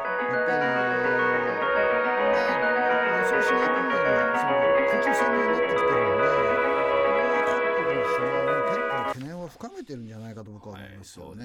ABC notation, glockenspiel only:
X:1
M:4/4
L:1/16
Q:1/4=105
K:B
V:1 name="Glockenspiel"
g' z f' g' b z g' a c' z g' c' g' z a b | g' z f' g' b z g' a c' z g' c' g' z a b | b z g' z c' z b b d' z b d' b z b c' | b z g' z c' z b b d' z b d' b z b c' |]